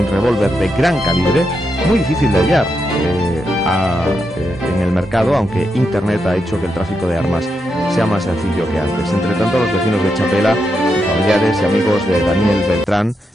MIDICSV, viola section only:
0, 0, Header, 1, 2, 480
1, 0, Start_track
1, 0, Key_signature, -1, "major"
1, 0, Tempo, 553506
1, 841, Time_signature, 2, 2, 24, 8
1, 2763, Tempo, 569260
1, 5643, Tempo, 555042
1, 11038, End_track
2, 0, Start_track
2, 0, Title_t, "Viola section"
2, 0, Program_c, 0, 48
2, 0, Note_on_c, 0, 55, 46
2, 0, Note_on_c, 0, 64, 44
2, 106, Note_off_c, 0, 64, 0
2, 107, Note_off_c, 0, 55, 0
2, 120, Note_on_c, 0, 52, 43
2, 121, Note_on_c, 0, 60, 46
2, 359, Note_on_c, 0, 55, 45
2, 361, Note_off_c, 0, 52, 0
2, 361, Note_on_c, 0, 64, 44
2, 362, Note_off_c, 0, 60, 0
2, 600, Note_off_c, 0, 55, 0
2, 601, Note_off_c, 0, 64, 0
2, 601, Note_on_c, 0, 52, 41
2, 604, Note_on_c, 0, 60, 43
2, 841, Note_off_c, 0, 52, 0
2, 842, Note_off_c, 0, 60, 0
2, 1080, Note_on_c, 0, 53, 57
2, 1080, Note_on_c, 0, 60, 55
2, 1192, Note_off_c, 0, 53, 0
2, 1192, Note_off_c, 0, 60, 0
2, 1555, Note_on_c, 0, 55, 54
2, 1558, Note_on_c, 0, 60, 56
2, 1669, Note_off_c, 0, 55, 0
2, 1670, Note_off_c, 0, 60, 0
2, 2033, Note_on_c, 0, 64, 54
2, 2034, Note_on_c, 0, 57, 56
2, 2148, Note_off_c, 0, 57, 0
2, 2148, Note_off_c, 0, 64, 0
2, 2515, Note_on_c, 0, 62, 56
2, 2517, Note_on_c, 0, 57, 58
2, 2631, Note_off_c, 0, 62, 0
2, 2632, Note_off_c, 0, 57, 0
2, 2994, Note_on_c, 0, 62, 50
2, 2996, Note_on_c, 0, 55, 52
2, 3109, Note_off_c, 0, 62, 0
2, 3110, Note_off_c, 0, 55, 0
2, 3482, Note_on_c, 0, 55, 40
2, 3482, Note_on_c, 0, 62, 42
2, 3597, Note_off_c, 0, 55, 0
2, 3597, Note_off_c, 0, 62, 0
2, 3970, Note_on_c, 0, 55, 37
2, 3972, Note_on_c, 0, 60, 44
2, 4084, Note_off_c, 0, 55, 0
2, 4086, Note_off_c, 0, 60, 0
2, 4454, Note_on_c, 0, 60, 37
2, 4455, Note_on_c, 0, 55, 35
2, 4568, Note_off_c, 0, 55, 0
2, 4568, Note_off_c, 0, 60, 0
2, 4696, Note_on_c, 0, 57, 54
2, 4917, Note_off_c, 0, 57, 0
2, 4930, Note_on_c, 0, 55, 62
2, 5168, Note_on_c, 0, 53, 52
2, 5169, Note_off_c, 0, 55, 0
2, 5518, Note_off_c, 0, 53, 0
2, 5518, Note_on_c, 0, 52, 56
2, 5873, Note_on_c, 0, 55, 56
2, 5874, Note_off_c, 0, 52, 0
2, 5942, Note_off_c, 0, 55, 0
2, 6121, Note_on_c, 0, 60, 61
2, 6596, Note_off_c, 0, 60, 0
2, 6610, Note_on_c, 0, 60, 44
2, 6610, Note_on_c, 0, 69, 45
2, 6720, Note_on_c, 0, 72, 45
2, 6721, Note_off_c, 0, 60, 0
2, 6721, Note_off_c, 0, 69, 0
2, 6721, Note_on_c, 0, 65, 46
2, 6838, Note_on_c, 0, 60, 45
2, 6839, Note_on_c, 0, 69, 45
2, 6844, Note_off_c, 0, 65, 0
2, 6844, Note_off_c, 0, 72, 0
2, 6960, Note_on_c, 0, 65, 41
2, 6961, Note_on_c, 0, 72, 45
2, 6963, Note_off_c, 0, 60, 0
2, 6963, Note_off_c, 0, 69, 0
2, 7074, Note_off_c, 0, 72, 0
2, 7083, Note_off_c, 0, 65, 0
2, 7084, Note_on_c, 0, 64, 46
2, 7084, Note_on_c, 0, 72, 49
2, 7194, Note_on_c, 0, 67, 46
2, 7196, Note_off_c, 0, 64, 0
2, 7196, Note_off_c, 0, 72, 0
2, 7199, Note_on_c, 0, 70, 46
2, 7306, Note_on_c, 0, 64, 47
2, 7309, Note_on_c, 0, 72, 43
2, 7320, Note_off_c, 0, 67, 0
2, 7322, Note_off_c, 0, 70, 0
2, 7433, Note_on_c, 0, 67, 47
2, 7435, Note_off_c, 0, 64, 0
2, 7435, Note_on_c, 0, 70, 47
2, 7437, Note_off_c, 0, 72, 0
2, 7553, Note_on_c, 0, 65, 51
2, 7554, Note_on_c, 0, 72, 51
2, 7559, Note_off_c, 0, 67, 0
2, 7560, Note_off_c, 0, 70, 0
2, 7671, Note_off_c, 0, 65, 0
2, 7672, Note_off_c, 0, 72, 0
2, 7674, Note_on_c, 0, 69, 49
2, 7678, Note_on_c, 0, 77, 50
2, 7797, Note_on_c, 0, 72, 56
2, 7798, Note_on_c, 0, 65, 50
2, 7801, Note_off_c, 0, 69, 0
2, 7803, Note_off_c, 0, 77, 0
2, 7914, Note_on_c, 0, 77, 51
2, 7917, Note_on_c, 0, 69, 48
2, 7922, Note_off_c, 0, 72, 0
2, 7923, Note_off_c, 0, 65, 0
2, 8037, Note_on_c, 0, 65, 52
2, 8038, Note_on_c, 0, 72, 49
2, 8041, Note_off_c, 0, 77, 0
2, 8042, Note_off_c, 0, 69, 0
2, 8149, Note_on_c, 0, 77, 49
2, 8150, Note_on_c, 0, 69, 51
2, 8153, Note_off_c, 0, 65, 0
2, 8154, Note_off_c, 0, 72, 0
2, 8274, Note_on_c, 0, 65, 50
2, 8275, Note_on_c, 0, 72, 48
2, 8278, Note_off_c, 0, 69, 0
2, 8278, Note_off_c, 0, 77, 0
2, 8400, Note_off_c, 0, 65, 0
2, 8400, Note_off_c, 0, 72, 0
2, 8400, Note_on_c, 0, 77, 54
2, 8401, Note_on_c, 0, 69, 51
2, 8517, Note_on_c, 0, 66, 55
2, 8520, Note_on_c, 0, 74, 52
2, 8522, Note_off_c, 0, 69, 0
2, 8522, Note_off_c, 0, 77, 0
2, 8631, Note_off_c, 0, 66, 0
2, 8632, Note_off_c, 0, 74, 0
2, 8633, Note_on_c, 0, 72, 51
2, 8635, Note_on_c, 0, 69, 53
2, 8751, Note_on_c, 0, 66, 52
2, 8752, Note_on_c, 0, 74, 57
2, 8756, Note_off_c, 0, 72, 0
2, 8757, Note_off_c, 0, 69, 0
2, 8868, Note_on_c, 0, 69, 54
2, 8868, Note_on_c, 0, 72, 51
2, 8874, Note_off_c, 0, 66, 0
2, 8874, Note_off_c, 0, 74, 0
2, 8989, Note_on_c, 0, 66, 60
2, 8992, Note_off_c, 0, 69, 0
2, 8992, Note_off_c, 0, 72, 0
2, 8993, Note_on_c, 0, 74, 57
2, 9104, Note_off_c, 0, 66, 0
2, 9106, Note_off_c, 0, 74, 0
2, 9109, Note_on_c, 0, 72, 56
2, 9111, Note_on_c, 0, 69, 53
2, 9224, Note_on_c, 0, 74, 50
2, 9226, Note_on_c, 0, 66, 57
2, 9232, Note_off_c, 0, 72, 0
2, 9233, Note_off_c, 0, 69, 0
2, 9349, Note_off_c, 0, 74, 0
2, 9350, Note_off_c, 0, 66, 0
2, 9356, Note_on_c, 0, 72, 57
2, 9358, Note_on_c, 0, 69, 52
2, 9468, Note_on_c, 0, 74, 55
2, 9469, Note_on_c, 0, 67, 55
2, 9475, Note_off_c, 0, 72, 0
2, 9476, Note_off_c, 0, 69, 0
2, 9582, Note_off_c, 0, 74, 0
2, 9583, Note_off_c, 0, 67, 0
2, 9589, Note_on_c, 0, 79, 49
2, 9590, Note_on_c, 0, 70, 52
2, 9706, Note_on_c, 0, 67, 53
2, 9707, Note_on_c, 0, 74, 54
2, 9712, Note_off_c, 0, 70, 0
2, 9712, Note_off_c, 0, 79, 0
2, 9830, Note_off_c, 0, 67, 0
2, 9830, Note_off_c, 0, 74, 0
2, 9832, Note_on_c, 0, 70, 48
2, 9832, Note_on_c, 0, 79, 51
2, 9952, Note_on_c, 0, 67, 56
2, 9953, Note_off_c, 0, 70, 0
2, 9953, Note_off_c, 0, 79, 0
2, 9955, Note_on_c, 0, 74, 57
2, 10065, Note_off_c, 0, 67, 0
2, 10066, Note_off_c, 0, 74, 0
2, 10074, Note_on_c, 0, 70, 51
2, 10074, Note_on_c, 0, 79, 53
2, 10194, Note_off_c, 0, 70, 0
2, 10194, Note_off_c, 0, 79, 0
2, 10199, Note_on_c, 0, 74, 53
2, 10200, Note_on_c, 0, 67, 54
2, 10310, Note_on_c, 0, 79, 56
2, 10313, Note_on_c, 0, 70, 49
2, 10317, Note_off_c, 0, 67, 0
2, 10317, Note_off_c, 0, 74, 0
2, 10431, Note_on_c, 0, 69, 61
2, 10432, Note_on_c, 0, 60, 54
2, 10433, Note_off_c, 0, 79, 0
2, 10434, Note_off_c, 0, 70, 0
2, 10545, Note_off_c, 0, 69, 0
2, 10546, Note_off_c, 0, 60, 0
2, 10551, Note_on_c, 0, 65, 55
2, 10551, Note_on_c, 0, 72, 51
2, 10673, Note_on_c, 0, 60, 51
2, 10673, Note_on_c, 0, 69, 54
2, 10674, Note_off_c, 0, 72, 0
2, 10675, Note_off_c, 0, 65, 0
2, 10797, Note_off_c, 0, 60, 0
2, 10797, Note_off_c, 0, 69, 0
2, 10797, Note_on_c, 0, 65, 51
2, 10798, Note_on_c, 0, 72, 46
2, 10920, Note_off_c, 0, 65, 0
2, 10920, Note_off_c, 0, 72, 0
2, 10922, Note_on_c, 0, 67, 53
2, 10923, Note_on_c, 0, 70, 47
2, 11036, Note_off_c, 0, 67, 0
2, 11036, Note_off_c, 0, 70, 0
2, 11038, End_track
0, 0, End_of_file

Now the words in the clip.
un revólver de gran calibre, muy difícil de hallar eh, eh, en el mercado, aunque Internet ha hecho que el tráfico de armas sea más sencillo que antes. Entre tanto, los vecinos de Chapela y familiares y amigos de Daniel Beltrán